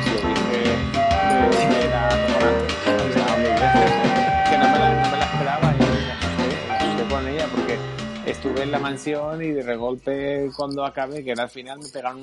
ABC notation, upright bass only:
X:1
M:4/4
L:1/8
Q:"Swing" 1/4=205
K:Ablyd
V:1 name="Upright bass" clef=bass
B,,,2 =A,,,2 F,,,2 G,,,2 | A,,,2 B,,,2 C,,2 D,,2 | E,,2 G,,2 F,,2 E,,2 | C,,2 B,,,2 G,,,2 A,,,2 |
C,,2 _C,,2 B,,,2 =C,,2 | E,,2 F,,2 G,,2 A,,2 | E,,2 F,,2 C,,2 D,,2 | E,,2 C,,2 A,,,2 B,,,2 |
(3C,, A,,, G,,, G,,,2 A,,,2 B,,,2 |]